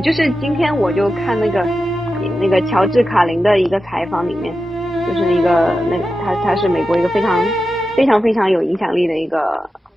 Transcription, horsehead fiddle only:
Already playing: D#4
0.43 C#4
0.63 D#4
1.08 F4
1.63 F4
2.13 D#4
3.99 D#4
4.42 F4
6.04 A#4
6.11 G#4
6.71 A#4

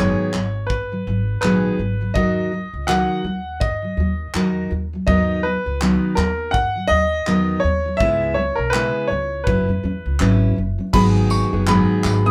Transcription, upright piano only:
Already playing: C#5
0.67 B4
1.41 B4
2.14 D#5
2.87 F#5
3.60 D#5
5.07 D#5
5.43 B4
6.15 A#4
6.51 F#5
6.88 D#5
7.60 C#5
7.97 E5
8.34 C#5
8.55 A#4
8.70 B4
9.08 C#5
9.44 B4
10.93 B5
11.31 C#6
11.68 B5
12.26 D#6

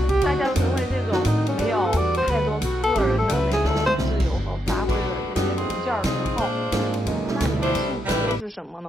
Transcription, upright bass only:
Already playing: C2
0.22 D2
0.42 muted upright bass stroke
0.56 F2
0.90 F#2
1.25 A2
1.59 G2
1.93 E2
2.27 D2
2.61 B1
2.96 A1
3.30 C#2
3.64 D2
3.98 C2
4.32 G1
4.67 A1
5.00 B1
5.24 muted upright bass stroke
5.36 F#2
5.70 F2
6.04 C3
6.38 A#2
6.72 G#2
7.06 E2
7.27 muted upright bass stroke
7.40 D2
7.75 B1
8.09 A1

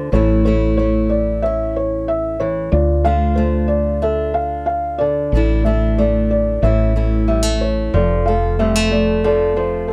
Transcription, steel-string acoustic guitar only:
Already playing: D2 D3 A3
0.12 A2 E3 A3 C#4 E4
0.46 A3 E4
0.79 A3
1.46 C#4
2.40 E3
2.73 D2
3.05 A3 D4 F4
3.38 A3
4.02 D4
5.01 D3
5.33 A2 D3 A3 D4 E4
5.66 A3 D4 E4
5.98 A3
6.63 A2 E3 A3 C#4 E4
6.96 A3 C#4 E4
7.28 G3
7.43 A3
7.94 F2
8.28 A3 A4
8.60 G3
8.76 A3
9.24 A4

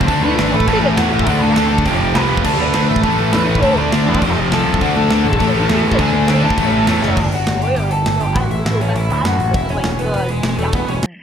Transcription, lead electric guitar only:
0.07 A4 A5
0.22 B4 B5
0.53 B4 B5
0.67 A4 A5
0.82 G#4 G#5
0.96 F#4 F#5
1.13 E4 E5
1.27 F#4 F#5
1.41 A4 A5
1.86 G4 G5
2.15 B4 B5
2.44 A4 A5
2.59 B4 B5
2.88 B4 B5
3.02 A4 A5
3.32 B4 B5
3.63 A4 A5
3.77 D5 D6
4.07 D5 D6
4.22 C5 C6
4.52 A4 A5
4.81 F#4 F#5
4.96 A4 A5
5.26 A4 A5
6.00 G#4 G#5
6.43 A4 A5
6.88 C#4 C#5
7.17 D4 D5
7.33 F#4 F#5
7.62 G4 G5
7.76 G4 G5
7.91 A4 A5
8.21 G4 G5
8.35 F#4 F#5
8.51 E4 E5
8.81 C#4 C#5
8.96 E4 E5
9.26 F#4 F#5
9.54 E4 E5
9.69 C#4 C#5
9.99 B3 B4
10.15 B3 B4
10.30 G#3 G#4
10.58 A3 A4
10.73 B3 B4
10.88 C#4 C#5

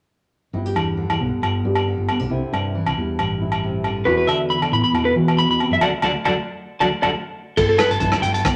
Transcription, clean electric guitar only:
4.05 B4
4.17 B4
4.27 E5
4.50 B5
4.73 B5
4.84 B5
5.05 B4
5.39 B5
5.51 B5
5.73 E5
5.82 D5 F#5 A5
6.04 D5 F#5 A5
6.25 D5 F#5 A5
6.80 D5 F#5 A5
7.02 D5 F#5 A5
7.57 A4
7.69 A4
7.79 B4
7.91 A5
8.00 A5
8.22 G5
8.34 A5

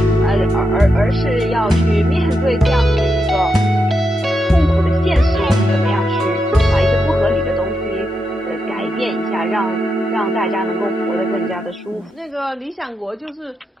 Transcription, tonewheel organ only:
Already playing: A3 E4 F#4
2.62 E4 F#4
6.54 A3 E4 F#4

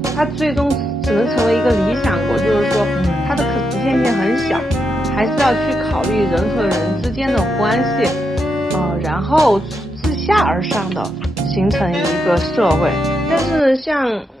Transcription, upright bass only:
0.04 A#1
0.71 F2
1.37 F#2
1.70 F#1
2.04 G1
2.57 muted upright bass stroke
2.71 C#2
3.38 C2
4.04 E2
4.38 E1
4.71 F1
5.25 muted upright bass stroke
5.38 G1
6.05 F1
6.71 G#1
7.04 A1
7.38 A#1
7.91 muted upright bass stroke
8.05 F#2
8.71 D2
9.38 A#1
9.71 D2
10.04 D#2
10.57 muted upright bass stroke
10.71 A#1
11.38 C#2
12.05 D#2
12.37 B1
12.71 C2
13.25 muted upright bass stroke
13.38 G1

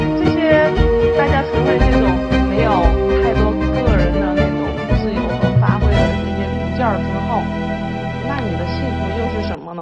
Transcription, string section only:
Already playing: A#3 F#4 A#4 D#5
1.81 G3 G4 C5
3.89 A3 F4 A4 D5
4.92 F#4 D#5

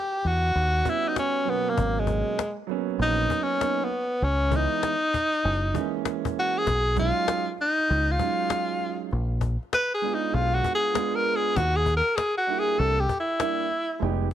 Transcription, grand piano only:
0.84 G3 B3 C#4 F#4
1.45 B2 F#3 A#3 C#4
2.67 F#3 A#3 B3
2.71 C#4
3.59 F#3 A#3 B3 D#4
4.51 E3 G#3 B3
4.55 D#4
5.74 E3 G#3 A#3
5.78 C#4
6.95 F#3 G#3 C#4 D#4
8.18 F#3 G#3 C#4 D#4
10.02 G#3 B3 D4 F4
10.94 G#3 B3 D4 F4
12.47 G3 A#3 D4 E4
13.39 G3 A#3 D4 E4
14.00 G#3 B3 D#4 G4

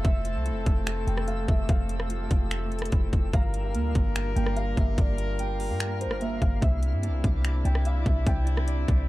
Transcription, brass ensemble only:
Already playing: A3 C4 A4
3.33 G3 D4 F4 A#4
6.62 C3 C4 D4 E4

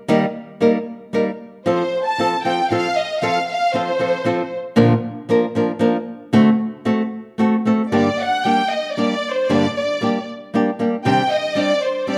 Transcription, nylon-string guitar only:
0.08 D#3 G3 A#3 D#4 A#4
0.61 G3 A#3 D#4 A#4
1.13 G3 A#3 D#4 A#4
1.66 F3 C4 F4 A4
2.18 F3 C4 F4 A4
2.45 F3 C4 F4 A4
2.70 F3 C4 F4 A4
3.22 F3 C4 F4 A4
3.74 F3 C4 F4 A4
3.99 F3 C4 F4 A4
4.25 F3 C4 F4 A4
4.76 A#2 D3 F3 A#3 D4 A#4
5.29 F3 A#3 D4 A#4
5.55 F3 A#3 D4 A#4
5.79 F3 A#3 D4 A#4
6.33 D3 A3 C4 F#4 A4
6.85 A3 C4 F#4 A4
7.38 A3 C4 F#4 A4
7.65 A3 C4 F#4 A4
7.92 G2 D3 G3 A#3 D4 G4
8.45 G3 A#3 D4 G4
8.97 G3 A#3 D4 G4
9.50 G2 D3 G3 A#3 D4 G4
10.01 G3 A#3 D4 G4
10.54 G3 A#3 D4 G4
10.79 G3 A#3 D4 G4
11.05 C3 D#3 G3 C4 D4 G4
11.55 G3 C4 D4 G4
12.07 G3 C4 D4 G4

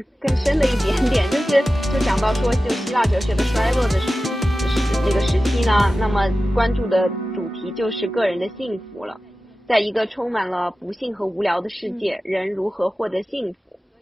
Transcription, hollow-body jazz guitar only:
0.27 G3 F#4 A4 B4
0.79 G3 F#4 A4 B4
0.88 G3 F#4 A4 B4
1.48 G3 F#4 A4 B4
2.17 G3 F#4 A4 B4
2.26 G3 F#4 A4 B4
2.35 G3 F#4 A4 B4
2.52 G3 F#4 A4 D5
3.55 A3 E4 G4 C5
3.64 A3 E4 G4 C5
4.24 A3 E4 G4 C5
4.93 A3 E4 G4 C5
5.02 A3 E4 G4 C5
5.10 A3 E4 G4 C5
5.27 A3 E4 G4 D5
5.78 G3 F#4 A4 B4

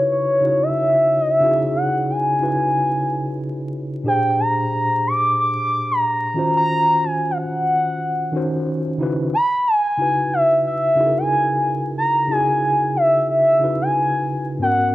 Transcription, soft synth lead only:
Already playing: C#5
0.11 C#5
0.62 E5
1.20 D#5
1.30 E5
1.76 F#5
2.10 G#5
4.07 G5
4.40 A#5
5.07 D6
5.40 D6
5.91 A#5
6.57 A#5
7.05 G#5
7.31 F5
7.38 F#5
9.34 B5
9.67 G#5
10.33 E5
10.67 E5
11.18 G#5
11.98 A#5
12.31 G#5
12.96 E5
13.30 E5
13.82 G#5
14.62 F#5

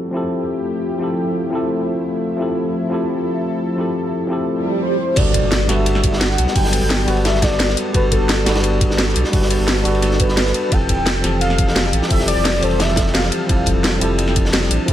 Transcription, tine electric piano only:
Already playing: F3 C4 E4 G4 A4
0.11 F3 C4 E4 G4
0.17 A4
0.98 F3 C4 E4 G4
1.03 A4
1.50 F3 C4 E4 G4
1.55 A4
2.37 F3 C4 E4 G4
2.42 A4
2.89 F3 C4 E4 G4
2.94 A4
3.76 F3 C4 E4 G4
3.81 A4
4.27 F3 C4 E4
4.31 G4 A4
5.14 G3 D4 F#4 A4
5.19 B4
5.66 G3 D4 F#4 A4
5.72 B4
6.53 F#3 G3 D4 A4
6.58 B4
7.05 G3 D4 F#4 A4
7.10 B4
7.92 G3 D4 F#4 A4
7.97 B4
8.44 G3 D4 F#4 A4
8.49 B4
9.30 G3 D4 F#4
9.34 A4 B4
9.82 G3 D4 F#4 A4
9.88 B4
10.69 F3 C4 E4 G4
10.74 A4
11.21 E3 F3 C4 G4
11.26 A4
12.08 F3 C4 E4 G4
12.13 A4
12.60 E3 F3 C4 G4
12.65 A4
13.47 F3 C4 E4
13.51 G4 A4
13.99 F3 C4 E4 G4
14.04 A4
14.86 F3 C4 E4

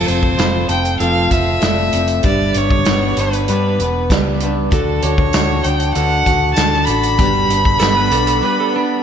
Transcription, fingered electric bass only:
0.08 F1
0.38 F1
0.69 F1
1.00 F1
1.31 F1
1.62 F1
1.93 F1
2.24 G1
2.55 G1
2.87 G1
3.17 G1
3.49 G2
3.79 E1
4.11 C#2
4.72 D2
5.03 D2
5.35 D2
5.65 D2
5.96 D2
6.26 D2
6.57 D2
6.88 A1
7.19 G1
7.49 G1
7.81 G1
8.11 B1

